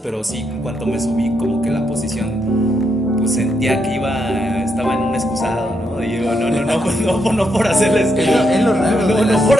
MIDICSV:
0, 0, Header, 1, 2, 480
1, 0, Start_track
1, 0, Key_signature, -2, "minor"
1, 0, Tempo, 559701
1, 242, Time_signature, 3, 2, 24, 8
1, 1194, Tempo, 530973
1, 2154, Tempo, 608519
1, 3594, Tempo, 575264
1, 6474, Tempo, 541516
1, 8099, End_track
2, 0, Start_track
2, 0, Title_t, "Grand piano"
2, 0, Program_c, 0, 0
2, 248, Note_on_c, 0, 38, 27
2, 387, Control_c, 0, 64, 127
2, 494, Note_on_c, 0, 50, 22
2, 730, Note_on_c, 0, 58, 21
2, 742, Note_on_c, 0, 62, 21
2, 745, Note_on_c, 0, 67, 24
2, 870, Note_off_c, 0, 50, 0
2, 940, Note_off_c, 0, 58, 0
2, 946, Note_off_c, 0, 62, 0
2, 948, Note_off_c, 0, 67, 0
2, 986, Note_on_c, 0, 58, 21
2, 1206, Note_off_c, 0, 58, 0
2, 1220, Note_on_c, 0, 58, 21
2, 1230, Note_on_c, 0, 62, 23
2, 1230, Note_on_c, 0, 67, 24
2, 1422, Note_off_c, 0, 58, 0
2, 1428, Note_off_c, 0, 62, 0
2, 1428, Note_off_c, 0, 67, 0
2, 1451, Note_on_c, 0, 50, 23
2, 1633, Note_off_c, 0, 38, 0
2, 1676, Note_off_c, 0, 50, 0
2, 1681, Control_c, 0, 64, 0
2, 1682, Note_on_c, 0, 38, 32
2, 1817, Control_c, 0, 64, 127
2, 1932, Note_on_c, 0, 45, 27
2, 2166, Note_on_c, 0, 57, 26
2, 2169, Note_on_c, 0, 60, 27
2, 2173, Note_on_c, 0, 66, 29
2, 2303, Note_off_c, 0, 45, 0
2, 2370, Note_off_c, 0, 57, 0
2, 2371, Note_off_c, 0, 60, 0
2, 2374, Note_off_c, 0, 66, 0
2, 2404, Note_on_c, 0, 57, 27
2, 2621, Note_off_c, 0, 57, 0
2, 2632, Note_on_c, 0, 57, 28
2, 2641, Note_on_c, 0, 60, 27
2, 2646, Note_on_c, 0, 66, 32
2, 2859, Note_off_c, 0, 57, 0
2, 2864, Note_off_c, 0, 60, 0
2, 2866, Note_off_c, 0, 66, 0
2, 2892, Note_on_c, 0, 45, 25
2, 3079, Note_on_c, 0, 31, 27
2, 3105, Note_off_c, 0, 38, 0
2, 3125, Note_on_c, 0, 79, 40
2, 3132, Note_on_c, 0, 74, 32
2, 3134, Note_off_c, 0, 45, 0
2, 3135, Note_on_c, 0, 67, 33
2, 3142, Control_c, 0, 64, 0
2, 3289, Control_c, 0, 64, 127
2, 3364, Note_on_c, 0, 38, 21
2, 3593, Note_off_c, 0, 67, 0
2, 3599, Note_on_c, 0, 62, 20
2, 3605, Note_on_c, 0, 58, 20
2, 3605, Note_on_c, 0, 67, 21
2, 3739, Note_off_c, 0, 38, 0
2, 3813, Note_off_c, 0, 62, 0
2, 3816, Note_off_c, 0, 58, 0
2, 3817, Note_off_c, 0, 67, 0
2, 3836, Note_on_c, 0, 58, 20
2, 4041, Note_off_c, 0, 74, 0
2, 4056, Note_off_c, 0, 79, 0
2, 4059, Note_off_c, 0, 58, 0
2, 4060, Note_on_c, 0, 84, 49
2, 4068, Note_on_c, 0, 79, 37
2, 4070, Note_on_c, 0, 72, 40
2, 4071, Note_on_c, 0, 58, 21
2, 4075, Note_on_c, 0, 62, 22
2, 4075, Note_on_c, 0, 67, 22
2, 4283, Note_off_c, 0, 58, 0
2, 4285, Note_off_c, 0, 67, 0
2, 4286, Note_off_c, 0, 62, 0
2, 4307, Note_on_c, 0, 38, 21
2, 4483, Note_off_c, 0, 31, 0
2, 4507, Note_off_c, 0, 79, 0
2, 4508, Note_off_c, 0, 72, 0
2, 4527, Note_on_c, 0, 82, 36
2, 4536, Note_off_c, 0, 84, 0
2, 4539, Note_on_c, 0, 34, 27
2, 4539, Note_on_c, 0, 70, 28
2, 4540, Note_on_c, 0, 77, 27
2, 4542, Note_off_c, 0, 38, 0
2, 4559, Control_c, 0, 64, 0
2, 4700, Control_c, 0, 64, 127
2, 4778, Note_on_c, 0, 41, 21
2, 5014, Note_on_c, 0, 62, 21
2, 5017, Note_on_c, 0, 58, 20
2, 5018, Note_on_c, 0, 65, 22
2, 5162, Note_off_c, 0, 41, 0
2, 5224, Note_off_c, 0, 70, 0
2, 5225, Note_off_c, 0, 77, 0
2, 5233, Note_off_c, 0, 62, 0
2, 5234, Note_off_c, 0, 58, 0
2, 5235, Note_off_c, 0, 65, 0
2, 5250, Note_on_c, 0, 77, 38
2, 5251, Note_off_c, 0, 82, 0
2, 5259, Note_on_c, 0, 65, 27
2, 5259, Note_on_c, 0, 74, 28
2, 5261, Note_on_c, 0, 58, 22
2, 5487, Note_off_c, 0, 58, 0
2, 5495, Note_off_c, 0, 65, 0
2, 5500, Note_on_c, 0, 58, 21
2, 5504, Note_on_c, 0, 62, 22
2, 5508, Note_on_c, 0, 65, 25
2, 5712, Note_off_c, 0, 74, 0
2, 5720, Note_off_c, 0, 58, 0
2, 5722, Note_off_c, 0, 62, 0
2, 5724, Note_off_c, 0, 65, 0
2, 5741, Note_off_c, 0, 77, 0
2, 5758, Note_on_c, 0, 41, 21
2, 5944, Note_on_c, 0, 36, 28
2, 5952, Note_off_c, 0, 34, 0
2, 5994, Note_off_c, 0, 41, 0
2, 6002, Control_c, 0, 64, 0
2, 6156, Control_c, 0, 64, 127
2, 6236, Note_on_c, 0, 43, 25
2, 6454, Note_on_c, 0, 81, 46
2, 6464, Note_on_c, 0, 75, 35
2, 6468, Note_on_c, 0, 55, 22
2, 6469, Note_on_c, 0, 69, 38
2, 6471, Note_on_c, 0, 60, 22
2, 6476, Note_on_c, 0, 63, 24
2, 6625, Note_off_c, 0, 43, 0
2, 6693, Note_off_c, 0, 55, 0
2, 6695, Note_off_c, 0, 60, 0
2, 6697, Note_off_c, 0, 63, 0
2, 6732, Note_on_c, 0, 55, 23
2, 6920, Note_off_c, 0, 75, 0
2, 6924, Note_off_c, 0, 69, 0
2, 6945, Note_off_c, 0, 55, 0
2, 6945, Note_on_c, 0, 79, 42
2, 6950, Note_off_c, 0, 81, 0
2, 6957, Note_on_c, 0, 67, 31
2, 6958, Note_on_c, 0, 55, 24
2, 6959, Note_on_c, 0, 75, 33
2, 6962, Note_on_c, 0, 60, 25
2, 6966, Note_on_c, 0, 63, 27
2, 7170, Note_off_c, 0, 55, 0
2, 7173, Note_off_c, 0, 60, 0
2, 7175, Note_off_c, 0, 63, 0
2, 7192, Note_on_c, 0, 43, 23
2, 7374, Note_off_c, 0, 36, 0
2, 7398, Note_off_c, 0, 67, 0
2, 7399, Note_off_c, 0, 75, 0
2, 7409, Note_on_c, 0, 78, 47
2, 7418, Note_on_c, 0, 38, 31
2, 7418, Note_on_c, 0, 74, 36
2, 7420, Note_on_c, 0, 66, 39
2, 7425, Note_off_c, 0, 79, 0
2, 7431, Note_off_c, 0, 43, 0
2, 7446, Control_c, 0, 64, 0
2, 7569, Control_c, 0, 64, 127
2, 7676, Note_on_c, 0, 45, 27
2, 7873, Note_off_c, 0, 74, 0
2, 7875, Note_off_c, 0, 66, 0
2, 7886, Note_off_c, 0, 78, 0
2, 7894, Note_on_c, 0, 81, 51
2, 7900, Note_on_c, 0, 78, 36
2, 7901, Note_on_c, 0, 50, 26
2, 7901, Note_on_c, 0, 69, 39
2, 7904, Note_on_c, 0, 57, 25
2, 7908, Note_on_c, 0, 62, 28
2, 8058, Note_off_c, 0, 45, 0
2, 8099, Note_off_c, 0, 38, 0
2, 8099, Note_off_c, 0, 50, 0
2, 8099, Note_off_c, 0, 57, 0
2, 8099, Note_off_c, 0, 62, 0
2, 8099, Note_off_c, 0, 69, 0
2, 8099, Note_off_c, 0, 78, 0
2, 8099, Note_off_c, 0, 81, 0
2, 8099, End_track
0, 0, End_of_file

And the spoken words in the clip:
pero sí, en cuanto me subí, como que la posición, pues sentía que iba, estaba en un excusado, ¿no? Y digo, no, no, no, no, no, por hacerles. Es lo, es lo raro. No, no por